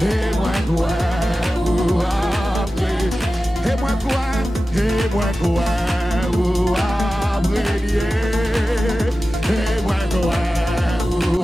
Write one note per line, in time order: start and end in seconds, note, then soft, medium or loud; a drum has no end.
0.00 0.11 A1 medium
0.00 5.43 A2 medium
0.00 5.43 E3 medium
0.00 snare soft
0.00 closed hi-hat soft
0.11 kick loud
0.11 closed hi-hat medium
0.11 shaker medium
0.22 0.31 F4 medium
0.22 closed hi-hat medium
0.33 0.44 A1 loud
0.33 0.43 A3 medium
0.33 open hi-hat loud
0.33 shaker medium
0.45 0.55 A1 medium
0.45 0.48 B3 medium
0.45 snare soft
0.45 closed hi-hat soft
0.55 0.62 A3 loud
0.55 kick loud
0.55 snare loud
0.55 clap loud
0.55 closed hi-hat medium
0.55 shaker medium
0.67 closed hi-hat medium
0.77 0.89 A1 loud
0.77 open hi-hat medium
0.77 shaker medium
0.89 0.99 A1 medium
0.89 0.98 F4 medium
0.89 closed hi-hat medium
1.00 1.09 A3 medium
1.00 kick loud
1.00 closed hi-hat medium
1.00 shaker medium
1.11 1.15 B3 medium
1.11 snare soft
1.11 closed hi-hat soft
1.22 1.33 A1 loud
1.22 1.28 A3 loud
1.22 open hi-hat loud
1.22 shaker medium
1.34 1.44 A1 medium
1.34 snare medium
1.34 clap soft
1.34 closed hi-hat soft
1.44 kick loud
1.44 snare loud
1.44 clap loud
1.44 closed hi-hat medium
1.44 shaker medium
1.56 1.65 F4 medium
1.56 closed hi-hat soft
1.66 1.77 A1 loud
1.66 1.76 A3 medium
1.66 open hi-hat medium
1.66 shaker medium
1.78 1.88 A1 medium
1.78 1.82 B3 medium
1.78 snare medium
1.78 closed hi-hat soft
1.89 1.95 A3 loud
1.89 kick loud
1.89 closed hi-hat medium
1.89 shaker medium
2.00 snare medium
2.00 closed hi-hat medium
2.11 2.22 A1 loud
2.11 open hi-hat loud
2.11 open hi-hat medium
2.22 2.33 A1 medium
2.22 2.31 F4 medium
2.22 snare soft
2.22 closed hi-hat medium
2.33 2.43 A3 medium
2.33 kick loud
2.33 snare loud
2.33 clap loud
2.33 closed hi-hat medium
2.33 shaker medium
2.45 2.48 B3 medium
2.45 closed hi-hat medium
2.55 2.66 A1 loud
2.55 2.62 A3 loud
2.55 open hi-hat medium
2.55 shaker medium
2.67 2.77 A1 medium
2.67 snare medium
2.67 closed hi-hat medium
2.77 kick loud
2.77 closed hi-hat medium
2.77 shaker medium
2.89 2.98 F4 medium
2.89 closed hi-hat medium
3.00 3.11 A1 loud
3.00 3.09 A3 medium
3.00 snare loud
3.00 open hi-hat loud
3.00 shaker medium
3.11 3.22 A1 medium
3.11 3.15 B3 medium
3.11 snare loud
3.11 closed hi-hat medium
3.11 shaker medium
3.22 3.28 A3 loud
3.22 kick loud
3.22 snare loud
3.22 clap loud
3.22 closed hi-hat medium
3.22 shaker medium
3.34 snare loud
3.34 closed hi-hat medium
3.34 shaker medium
3.44 3.55 A1 loud
3.44 open hi-hat medium
3.44 shaker medium
3.56 3.66 A1 medium
3.56 3.65 F4 medium
3.56 snare soft
3.56 closed hi-hat soft
3.66 3.76 A3 medium
3.66 kick loud
3.66 closed hi-hat loud
3.66 shaker medium
3.78 3.82 B3 medium
3.78 closed hi-hat medium
3.89 4.00 A1 loud
3.89 3.95 A3 loud
3.89 open hi-hat loud
3.89 shaker medium
4.00 4.11 A1 medium
4.00 snare soft
4.00 closed hi-hat medium
4.11 kick loud
4.11 snare loud
4.11 clap loud
4.11 closed hi-hat medium
4.11 shaker medium
4.22 4.31 F4 medium
4.22 closed hi-hat medium
4.33 4.44 A1 loud
4.33 4.43 A3 medium
4.33 open hi-hat medium
4.33 shaker medium
4.45 4.55 A1 medium
4.45 4.48 B3 medium
4.45 closed hi-hat medium
4.55 4.62 A3 loud
4.55 kick loud
4.55 closed hi-hat medium
4.55 swell medium
4.55 shaker medium
4.67 snare soft
4.67 closed hi-hat medium
4.77 4.89 A1 loud
4.77 open hi-hat loud
4.77 shaker medium
4.89 4.99 A1 medium
4.89 4.98 F4 medium
4.89 snare medium
4.89 clap soft
4.89 closed hi-hat medium
5.00 5.09 A3 medium
5.00 kick loud
5.00 snare loud
5.00 clap loud
5.00 closed hi-hat loud
5.00 shaker medium
5.11 5.15 B3 medium
5.11 closed hi-hat medium
5.22 5.33 A1 loud
5.22 5.28 A3 loud
5.22 open hi-hat medium
5.22 shaker medium
5.34 5.44 A1 medium
5.34 snare loud
5.34 closed hi-hat medium
5.34 shaker medium
5.44 11.37 A2 medium
5.44 11.37 E3 medium
5.44 5.54 A3 medium
5.44 kick loud
5.44 closed hi-hat loud
5.44 shaker medium
5.56 5.59 B3 medium
5.56 snare medium
5.56 closed hi-hat medium
5.66 5.78 A1 loud
5.66 5.73 A3 loud
5.66 open hi-hat loud
5.66 open hi-hat medium
5.78 5.88 A1 medium
5.78 snare soft
5.78 closed hi-hat medium
5.89 kick loud
5.89 snare loud
5.89 clap loud
5.89 closed hi-hat loud
5.89 shaker medium
6.00 6.09 F4 medium
6.00 closed hi-hat medium
6.11 6.22 A1 loud
6.11 6.21 A3 medium
6.11 open hi-hat medium
6.11 shaker medium
6.22 6.33 A1 medium
6.22 6.26 B3 medium
6.22 snare medium
6.22 closed hi-hat medium
6.33 6.40 A3 loud
6.33 kick loud
6.33 closed hi-hat loud
6.33 shaker medium
6.45 closed hi-hat medium
6.55 6.66 A1 medium
6.55 open hi-hat loud
6.55 shaker medium
6.67 6.77 A1 medium
6.67 6.76 F4 medium
6.67 closed hi-hat medium
6.77 6.87 A3 medium
6.77 kick loud
6.77 snare loud
6.77 clap loud
6.77 closed hi-hat loud
6.77 shaker medium
6.89 6.93 B3 medium
6.89 closed hi-hat medium
7.00 7.11 A1 loud
7.00 7.06 A3 loud
7.00 open hi-hat medium
7.00 shaker medium
7.11 7.22 A1 medium
7.11 snare soft
7.11 closed hi-hat medium
7.22 kick loud
7.22 closed hi-hat loud
7.22 shaker medium
7.34 7.42 F4 medium
7.34 closed hi-hat medium
7.44 7.55 A1 loud
7.44 7.54 A3 medium
7.44 open hi-hat loud
7.44 shaker medium
7.56 7.66 A1 medium
7.56 7.59 B3 medium
7.56 snare soft
7.56 closed hi-hat medium
7.66 7.73 A3 loud
7.66 kick loud
7.66 snare loud
7.66 clap loud
7.66 closed hi-hat loud
7.66 shaker medium
7.78 closed hi-hat medium
7.89 8.00 A1 loud
7.89 open hi-hat loud
7.89 shaker medium
8.00 8.11 A1 medium
8.00 8.09 F4 medium
8.00 closed hi-hat medium
8.11 8.21 A3 medium
8.11 kick loud
8.11 closed hi-hat loud
8.11 shaker medium
8.23 8.26 B3 medium
8.23 snare soft
8.23 closed hi-hat medium
8.33 8.44 A1 medium
8.33 8.40 A3 loud
8.33 open hi-hat loud
8.33 shaker medium
8.45 8.55 A1 medium
8.45 snare medium
8.45 clap soft
8.45 closed hi-hat medium
8.55 kick loud
8.55 snare loud
8.55 clap loud
8.55 closed hi-hat loud
8.55 shaker medium
8.67 8.76 F4 medium
8.67 closed hi-hat medium
8.77 8.89 A1 loud
8.77 8.87 A3 medium
8.77 open hi-hat medium
8.77 shaker medium
8.89 8.99 A1 medium
8.89 8.93 B3 medium
8.89 snare medium
8.89 closed hi-hat medium
9.00 9.06 A3 loud
9.00 kick loud
9.00 closed hi-hat loud
9.00 shaker medium
9.11 snare medium
9.11 closed hi-hat medium
9.22 9.33 A1 loud
9.22 open hi-hat loud
9.22 open hi-hat medium
9.34 9.44 A1 medium
9.34 9.42 F4 medium
9.34 snare soft
9.34 closed hi-hat medium
9.44 9.54 A3 medium
9.44 kick loud
9.44 snare loud
9.44 clap loud
9.44 closed hi-hat loud
9.44 shaker medium
9.56 9.59 B3 medium
9.56 closed hi-hat medium
9.66 9.78 A1 loud
9.66 9.73 A3 loud
9.66 open hi-hat loud
9.66 shaker medium
9.78 9.88 A1 medium
9.78 snare soft
9.78 closed hi-hat medium
9.89 kick loud
9.89 closed hi-hat loud
9.89 shaker medium
10.00 10.09 F4 medium
10.00 closed hi-hat medium
10.11 10.22 A1 loud
10.11 10.21 A3 medium
10.11 snare loud
10.11 open hi-hat loud
10.11 shaker medium
10.23 10.33 A1 medium
10.23 10.26 B3 medium
10.23 closed hi-hat medium
10.33 10.40 A3 loud
10.33 kick loud
10.33 clap loud
10.33 closed hi-hat loud
10.33 shaker medium
10.45 snare soft
10.45 closed hi-hat medium
10.55 10.66 A1 loud
10.55 open hi-hat loud
10.55 shaker medium
10.67 10.77 A1 medium
10.67 10.76 F4 medium
10.67 closed hi-hat medium
10.78 10.87 A3 medium
10.78 kick loud
10.78 closed hi-hat loud
10.78 shaker medium
10.89 10.93 B3 medium
10.89 closed hi-hat medium
11.00 11.11 A1 loud
11.00 11.06 A3 loud
11.00 open hi-hat loud
11.00 shaker medium
11.11 11.22 A1 medium
11.11 snare soft
11.11 closed hi-hat medium
11.22 kick loud
11.22 snare loud
11.22 clap loud
11.22 closed hi-hat medium
11.22 shaker medium
11.34 11.37 F4 medium
11.34 closed hi-hat medium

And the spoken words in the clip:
Moi quoi, ou après. Et moi quoi, et moi quoi, ou après. Et moi quoi, ou